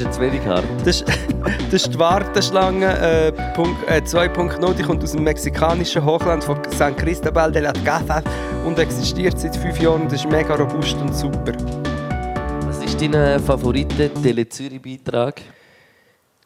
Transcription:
<<
  \new Staff \with { instrumentName = "Tine electric piano" } { \time 4/4 \key b \minor \tempo 4 = 117 << { r1 | r2 r8 fis''8 b''4 | r1 | r1 |
r1 | r2. d''8 fis''8 | r1 | } \\ { <d' fis' b' d''>1 | <d' fis' b' d''>1 | <d' fis' a' d''>1 | <d' fis' a' d''>1 |
<d' fis' b' d''>1 | <d' fis' b' d''>1 | <d' fis' a' d''>1 | } >> }
  \new Staff \with { instrumentName = "Analog synth pad" } { \time 4/4 \key b \minor << { r1 | r1 | r1 | r1 |
fis'1~ | fis'1~ | fis'1 | } \\ { r1 | r1 | r1 | r1 |
<d b>1~ | <d b>1 | <d a>1 | } >> }
  \new Staff \with { instrumentName = "FM bass" } { \clef bass \time 4/4 \key b \minor b,,16 r16 b,,16 r16 b,,16 b,16 b,,16 r16 b,,16 r16 b,,16 b,,16 b,,16 r16 b,16 r16 | b,,16 r16 b,16 r16 b,,16 r16 b,,16 r16 b,,16 r16 b,,16 r16 d,16 r16 b,,16 r16 | d,16 r16 d,16 r16 d,16 d16 d,16 r16 d,16 r16 d,16 d,16 d,16 r16 d16 r16 | d,16 r16 d16 r16 d,16 r16 d,16 r16 d,16 r16 d,16 r16 fis,16 r16 d,16 r16 |
b,,16 r16 b,,16 r16 b,,16 b,16 b,,16 r16 b,,16 r16 b,,16 b,,16 b,,16 r16 b,16 r16 | b,,16 r16 b,16 r16 b,,16 r16 b,,16 r16 b,,16 r16 b,,16 r16 d,16 r16 b,,16 r16 | d,16 r16 d,16 r16 d,16 d16 d,16 r16 d,16 r16 d,16 d,16 d,16 r16 d16 r16 | }
  \new DrumStaff \with { instrumentName = "Drums" } \drummode { \time 4/4 bd4 sn8 bd8 bd4 sn4 | bd4 sn8 bd8 bd4 sn8 bd8 | bd4 sn8 bd8 bd4 sn4 | bd4 sn8 bd8 bd4 sn8 bd8 |
<cymc bd>4 sn8 bd8 bd4 sn4 | <hh bd>16 hh16 hh16 hh16 <hh sn>16 hh16 <hh bd>16 hh16 <hh bd>16 hh16 hh16 hh16 <hh sn>16 hh16 <hh bd>16 hh16 | <hh bd>16 hh16 hh16 hh16 <hh sn>16 hh16 <hh bd>16 hh16 <hh bd>16 hh16 hh16 hh16 <hh sn>16 hh16 hho16 hh16 | }
>>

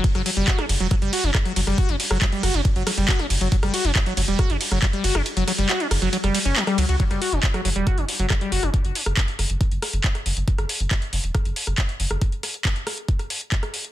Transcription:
<<
  \new Staff \with { instrumentName = "Acid bass" } { \clef bass \time 4/4 \tempo 4 = 138 r16 fis16 fis16 g16 fis'16 cis'16 r16 fis16 fis16 g16 fis'16 cis'16 r16 fis16 fis16 g16 | fis'16 cis'16 r16 fis16 fis16 g16 fis'16 cis'16 r16 fis16 fis16 g16 fis'16 cis'16 r16 fis16 | fis16 g16 fis'16 cis'16 r16 fis16 fis16 g16 fis'16 cis'16 r16 fis16 fis16 g16 fis'16 cis'16 | r16 fis16 fis16 g16 fis'16 cis'16 r16 fis16 fis16 g16 g16 cis'16 fis16 g16 fis16 fis'16 |
fis16 g16 fis'16 cis'16 r16 fis16 fis16 g16 fis'16 cis'16 r16 fis16 fis16 g16 fis'16 cis'16 | r1 | r1 | r1 | }
  \new Staff \with { instrumentName = "Analog synth bass" } { \clef bass \time 4/4 r16 fis,,16 r16 fis,,16 r8 fis,,16 e,,16 r16 fis,,16 r16 fis,,16 r8 fis,,16 fis,,16 | r16 fis,,16 r16 fis,,16 r8 fis,,16 fis,,16 r16 fis,,16 r16 fis,,16 r8 fis,,16 fis,,16 | r16 fis,,16 r16 fis,,16 r8 fis,,16 e,,16 r16 fis,,16 r16 fis,,16 r8 fis,,16 fis,,16 | r16 fis,,16 r16 fis,,16 r8 fis,,16 fis,,16 r16 fis,,16 r16 fis,,16 r8 cis,16 cis,16 |
r16 fis,,16 r16 fis,,16 r8 fis,,16 e,,16 r16 fis,,16 r16 fis,,16 r8 fis,,16 fis,,16 | r16 fis,,16 r16 fis,,16 r8 fis,,16 fis,,16 r16 fis,,16 r16 fis,,16 r8 fis,,16 fis,,16 | r16 fis,,16 r16 fis,,16 r8 fis,,16 e,,16 r16 fis,,16 r16 fis,,16 r8 fis,,16 fis,,16 | r1 | }
  \new DrumStaff \with { instrumentName = "Drums" } \drummode { \time 4/4 <hh bd cymr>16 <hh ss>16 <hho cymr>16 hh16 <hc hh bd cymr>16 <hh ss>16 <hho cymr>16 hh16 <hh bd cymr ss>16 hh16 <hho cymr>16 hh16 <hc hh bd ss>16 hh16 <hho cymr>16 <hh ss>16 | <hh bd cymr>16 hh16 <hho cymr>16 <hh ss>16 <hc hh bd cymr>16 hh16 <hho cymr ss>16 hh16 <hh bd cymr>16 hh16 <hho cymr ss>16 hh16 <hc hh bd cymr>16 <hh ss>16 <hho cymr>16 hh16 | <hh bd cymr>16 <hh ss>16 <hho cymr>16 hh16 <hc hh bd cymr ss>16 hh16 <hho cymr>16 hh16 <hh bd cymr ss>16 hh16 <hho cymr>16 <hh ss>16 <hc hh bd cymr>16 hh16 <hho cymr>16 <hh ss>16 | <hh cymr>16 hh16 <hho cymr ss>16 hh16 <hc hh cymr>16 hh16 <hho cymr ss>16 hh16 <hh cymr>16 <hh ss>16 <hho cymr>16 hh16 <hc hh cymr>16 <hh ss>16 <hho cymr>16 hh16 |
<hh bd>16 <hh ss>16 hho16 hh16 <hc hh bd>16 <hh ss>16 hho16 hh16 <hh bd ss>16 hh16 hho16 hh16 <hc hh bd ss>16 hh16 hho16 <hh ss>16 | <hh bd>16 hh16 hho16 <hh ss>16 <hc hh bd>16 hh16 <hho ss>16 hh16 <hh bd>16 hh16 <hho ss>16 hh16 <hc hh bd>16 <hh ss>16 hho16 hh16 | <hh bd>16 <hh ss>16 hho16 hh16 <hc hh bd ss>16 hh16 hho16 hh16 <hh bd ss>16 hh16 hho16 <hh ss>16 <hc hh bd>16 hh16 hho16 <hh ss>16 | <hh bd>16 hh16 <hho ss>16 hh16 <hc hh bd>16 hh16 <hho ss>16 hh16 <hh bd>16 <hh ss>16 hho16 hh16 <hc hh bd>16 <hh ss>16 hho16 hh16 | }
>>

